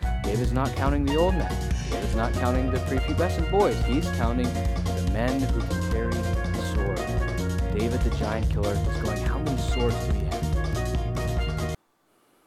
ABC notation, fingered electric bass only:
X:1
M:4/4
L:1/16
Q:1/4=143
K:D#phr
V:1 name="Fingered electric bass" clef=bass
B,,,3 B,,4 F,, D,,2 A,,,4 B,,,2 | [K:Bbm] B,,,2 z B,,,3 F,,3 F,,4 F,,3 | B,,,2 z B,,,3 F,,3 F,,4 F,,3 | B,,,2 z B,,,3 F,,3 F,,4 F,,3 |
B,,,2 z B,,,3 F,,3 F,,3 D,,2 E,,2 | E,,2 z E,,3 B,,,3 B,,,4 B,,,3 | E,,2 z E,,3 B,,,3 B,,,4 E,,3 |]